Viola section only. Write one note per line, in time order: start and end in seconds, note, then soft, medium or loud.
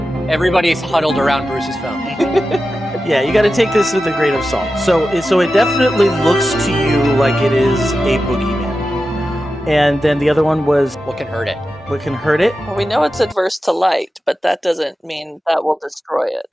0.16 0.23 F3 soft
0.16 0.23 G#3 soft
0.35 0.42 F3 medium
0.35 0.42 G#3 soft
0.52 0.60 F3 soft
0.52 0.60 G#3 soft
0.71 0.79 E3 soft
0.71 0.79 G3 soft
0.90 0.97 E3 soft
0.90 0.97 G3 soft
1.08 1.25 C4 medium
1.08 1.25 F4 medium
2.19 2.35 C#4 medium
2.19 2.35 G4 medium
3.27 3.44 C4 medium
3.27 3.44 G4 medium
4.34 4.51 C4 medium
4.34 4.51 E4 medium
5.42 6.46 C4 medium
5.42 6.46 E4 medium
6.49 7.21 A#3 medium
6.49 7.20 D4 medium
7.22 7.30 A#3 medium
7.22 7.57 D4 medium
7.41 7.58 A3 medium
7.58 7.94 G3 medium
7.58 7.94 F4 medium
7.95 8.31 G3 medium
7.95 8.31 F4 medium
8.32 8.69 G3 medium
8.32 8.68 F4 medium
8.69 9.06 F3 medium
8.69 9.06 F4 medium
9.07 9.45 F3 medium
9.07 9.45 F4 medium
9.45 9.65 G3 medium
9.45 9.65 E4 medium
9.84 10.18 D5 soft
10.21 10.58 C5 soft
10.56 10.94 D5 soft
10.94 11.30 C5 soft
11.31 11.67 A#4 soft
11.66 12.75 D5 medium
12.76 13.32 C5 soft